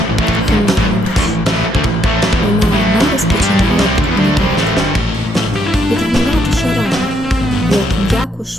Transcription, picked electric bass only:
0.01 muted picked electric bass stroke soft
0.09 0.18 A1 medium
0.19 0.36 A1 medium
0.37 0.47 A1 medium
0.48 0.57 G1 medium
0.58 0.67 A1 medium
0.69 muted picked electric bass stroke soft
0.77 0.86 A1 loud
0.87 1.05 A1 medium
1.16 1.25 D2 medium
1.26 1.44 A1 medium
1.45 1.64 A1 loud
1.65 muted picked electric bass stroke soft
1.75 1.83 D2 loud
1.84 2.03 A1 medium
2.03 2.31 A1 medium
2.33 2.42 E2 loud
2.44 2.62 A1 medium
2.62 2.72 A1 medium
2.72 3.00 A1 medium
3.02 3.10 D2 medium
3.10 muted picked electric bass stroke soft
3.20 3.30 A1 medium
3.30 3.39 A1 medium
3.40 3.58 G2 loud
3.59 3.68 A1 medium
3.68 3.78 E2 medium
3.80 3.97 C2 loud
3.98 4.06 D2 loud
4.07 4.15 E2 medium
4.16 4.35 D2 medium
4.36 4.55 C2 medium
4.56 4.75 A1 medium
4.75 4.94 G1 medium
4.95 5.23 A1 medium
5.25 5.34 A1 medium
5.35 5.43 A2 medium
5.44 5.52 A1 medium
5.52 5.99 G2 medium
6.03 muted picked electric bass stroke soft
6.13 6.41 A1 medium
6.42 6.52 G1 medium
6.53 6.60 A1 medium
6.61 6.80 A1 medium
7.41 7.48 A1 medium
7.49 7.57 G1 medium
7.58 7.68 A1 medium
7.69 7.88 C2 medium
7.91 8.09 A1 medium
8.10 8.24 A1 medium

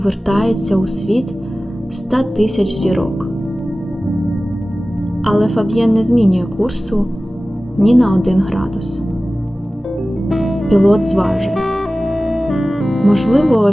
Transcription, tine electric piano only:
0.27 2.74 D3 medium
0.27 2.75 G3 medium
0.31 1.83 C4 medium
0.31 1.84 E4 medium
2.18 2.35 E4 soft
2.18 2.35 C5 medium
2.36 2.65 C4 medium
2.36 2.65 A4 medium
2.66 2.96 B3 soft
2.66 2.96 G4 medium
2.76 4.00 D3 medium
2.76 4.01 G3 medium
2.80 4.02 C4 medium
2.80 4.03 E4 medium
4.01 5.25 G2 medium
4.01 5.26 F3 medium
4.01 5.27 G#3 medium
4.06 5.28 B3 medium
4.06 5.28 D4 medium
5.26 7.74 D3 medium
5.26 7.75 G3 medium
5.26 7.76 C4 medium
5.32 7.77 E4 medium
7.75 10.23 D3 medium
7.75 9.32 G3 medium
7.79 9.32 C4 medium
7.79 9.33 E4 medium
9.84 9.97 E4 medium
9.84 9.97 C5 medium
9.98 10.16 B3 soft
9.98 10.15 G4 medium
10.16 10.29 G3 soft
10.16 10.30 E4 medium
10.29 11.10 D3 medium
10.29 11.11 G3 medium
10.29 11.11 C4 medium
10.29 11.12 E4 medium
12.47 12.69 D3 medium
12.47 12.70 G3 medium
12.47 12.70 C4 medium
12.47 12.71 E4 medium
12.78 13.55 D3 medium
12.78 13.55 G3 medium
12.78 13.55 C4 medium
12.78 13.55 E4 medium

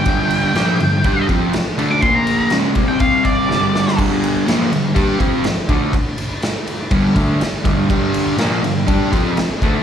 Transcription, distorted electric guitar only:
0.06 0.55 G2 loud
0.06 0.54 D3 loud
0.06 0.55 G3 medium
0.54 0.79 A#2 loud
0.54 0.79 F3 loud
0.54 0.79 A#3 loud
0.80 1.00 G2 medium
0.80 1.00 D3 medium
1.04 1.28 G3 medium
1.04 1.28 D4 loud
1.04 1.29 G4 loud
1.29 1.53 F3 loud
1.29 1.53 C4 loud
1.29 1.53 F4 loud
1.53 muted distorted electric guitar stroke medium
1.78 2.02 D3 loud
1.78 2.02 A3 loud
1.78 2.02 D4 loud
2.02 2.51 A#2 loud
2.02 2.51 F3 loud
2.02 2.51 A#3 loud
2.52 2.75 C#3 medium
2.52 2.76 G#3 loud
2.52 2.76 C#4 loud
2.75 3.48 C3 loud
2.75 3.48 G3 medium
2.75 3.49 C4 loud
3.48 3.97 G2 medium
3.48 3.97 D3 loud
3.48 3.97 G3 loud
3.98 4.46 G2 loud
3.98 4.46 D3 loud
3.98 4.47 G3 loud
4.46 4.71 A#2 loud
4.46 4.71 F3 loud
4.46 4.71 A#3 loud
4.70 4.91 G2 medium
4.70 4.91 D3 medium
4.94 5.19 G3 loud
4.94 5.19 D4 medium
4.94 5.20 G4 loud
5.19 5.44 F3 medium
5.19 5.44 C4 medium
5.19 5.44 F4 loud
5.45 muted distorted electric guitar stroke medium
5.69 5.93 D3 loud
5.69 5.94 A3 loud
5.69 5.94 D4 loud
6.91 7.15 G2 loud
6.91 7.14 D3 loud
6.91 7.15 G3 loud
7.15 7.40 D3 medium
7.15 7.40 A3 loud
7.15 7.40 D4 loud
7.40 muted distorted electric guitar stroke medium
7.64 7.87 G2 loud
7.64 7.89 D3 loud
7.64 7.89 G3 loud
7.88 8.38 G2 medium
7.88 8.37 D3 loud
7.88 8.38 G3 loud
8.38 8.62 A#2 loud
8.38 8.62 F3 loud
8.38 8.63 A#3 loud
8.63 8.83 G2 medium
8.63 8.83 D3 medium
8.87 9.11 G3 loud
8.87 9.12 D4 loud
8.87 9.12 G4 loud
9.12 9.36 F3 loud
9.12 9.37 C4 loud
9.12 9.37 F4 loud
9.38 muted distorted electric guitar stroke medium
9.62 9.82 D3 loud
9.62 9.82 A3 loud
9.62 9.82 D4 loud

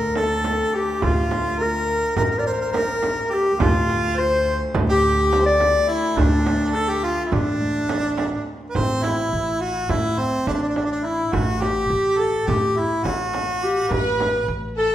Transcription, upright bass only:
0.00 0.59 D2 medium
1.03 2.02 D2 medium
2.16 3.16 A1 medium
3.60 4.60 D2 medium
4.74 5.74 D2 medium
6.17 7.17 D2 medium
7.32 8.32 A1 medium
8.76 9.26 A1 medium
9.33 9.83 A1 medium
9.90 10.40 A2 medium
10.47 11.22 A1 medium
11.33 11.83 A1 medium
11.90 12.40 A1 medium
12.48 12.98 A2 medium
13.05 13.80 A1 medium
13.91 14.41 A1 medium
14.48 14.94 A1 medium

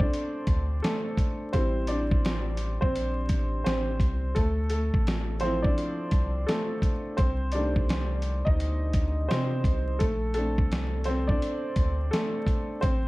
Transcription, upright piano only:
0.00 0.85 A3 medium
0.00 1.54 C4 medium
0.00 1.56 D4 medium
0.00 0.82 A4 medium
0.00 1.53 C5 medium
0.00 0.85 D5 medium
0.82 1.51 A3 medium
0.82 1.55 A4 medium
1.53 2.56 G3 medium
1.53 1.87 C4 medium
1.53 2.56 E4 medium
1.53 1.90 C5 medium
1.88 2.79 D4 medium
1.88 2.84 D5 medium
2.81 3.62 C4 medium
2.81 3.63 C5 medium
3.64 4.33 C4 medium
3.64 4.32 C5 medium
4.35 4.70 A3 medium
4.35 4.68 A4 medium
4.70 5.39 A3 medium
4.70 5.43 A4 medium
5.41 7.15 F3 medium
5.41 5.63 C4 medium
5.41 7.15 E4 medium
5.41 5.64 C5 loud
5.63 6.44 D4 medium
5.63 6.50 D5 medium
6.46 7.15 A3 medium
6.46 7.20 A4 medium
7.17 7.52 C4 medium
7.17 7.54 C5 medium
7.52 8.56 D#3 medium
7.52 8.56 G3 medium
7.52 8.56 A3 soft
7.52 8.43 D4 medium
7.52 8.42 D5 medium
8.45 9.27 D#4 medium
8.45 9.32 D#5 loud
9.29 9.97 C4 medium
9.29 10.02 C5 medium
9.99 10.34 A3 medium
9.99 10.33 A4 medium
10.34 11.03 A3 medium
10.34 10.87 C4 soft
10.34 10.87 D4 medium
10.34 11.08 A4 loud
11.05 11.28 C4 medium
11.05 11.29 C5 medium
11.27 12.09 D4 medium
11.27 12.08 D5 loud
12.11 12.80 A3 medium
12.11 12.84 A4 medium
12.81 13.07 C4 medium
12.81 13.07 C5 loud

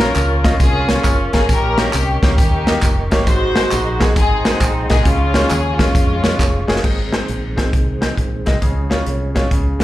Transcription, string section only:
0.00 0.56 C#4 medium
0.00 0.56 F4 medium
0.00 0.40 A#4 loud
0.60 1.46 C#4 medium
0.60 1.45 F4 medium
0.60 1.01 G#4 loud
1.33 1.48 G#4 loud
1.49 2.22 C#4 medium
1.49 1.92 G4 medium
1.49 1.94 A#4 loud
1.93 2.21 G4 loud
2.22 3.08 C#4 medium
2.22 3.08 D#4 medium
2.22 3.07 G4 medium
3.27 4.13 D#4 medium
3.27 4.13 F#4 medium
3.27 3.97 C5 loud
4.16 5.02 C4 medium
4.16 5.02 D#4 medium
4.16 4.58 G#4 loud
4.90 5.05 G#4 loud
5.06 5.78 G#3 medium
5.06 5.78 C#4 medium
5.06 5.50 F4 loud
5.50 5.79 G#4 loud
5.79 6.64 G#3 medium
5.79 6.64 C#4 medium
5.79 6.68 F4 medium

